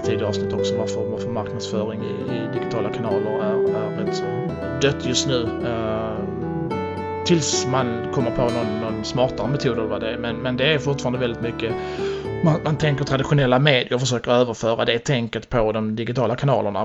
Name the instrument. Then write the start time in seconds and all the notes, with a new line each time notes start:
steel-string acoustic guitar
Already playing: D3
0.04 G2 G4
0.33 G3
0.58 B4
1.16 G3
1.44 D3
1.72 G3
1.99 D3
2.20 C4
2.27 C3 E3 G3 D4
2.55 F#4
2.85 D4
3.06 A4
3.11 G4
3.40 G3
3.67 E3 E4
3.95 G3
4.07 F#4
4.22 E3
4.49 E2 E4
4.62 D4
5.04 E4
5.46 F#4
5.60 F#4
5.87 E3
6.16 G3
6.41 E3
6.70 F#2 D3 A3 D4 A4
6.97 A4
7.25 D4
7.53 F#4
7.80 D4
8.07 D3
8.20 E4
8.35 G3
8.48 A3
8.61 D3 F#4
8.88 D2 E4
9.19 B3
9.45 D4
9.74 B3
10.02 B3
10.29 D3
10.59 B3
10.86 D3
11.14 D2 D4
11.43 E4
11.70 D3 F#4
11.98 G4
12.25 A2 A4
12.55 D4
12.81 D3 F#4
13.07 E4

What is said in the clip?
tidigare avsnitt också varför, varför marknadsföring i, i digitala kanaler är, är rätt så dött just nu. Eh, tills man kommer på någon, någon smartare metod eller vad det är. Men, men det är fortfarande väldigt mycket man, man tänker traditionella medier och försöker överföra det tänket på de digitala kanalerna.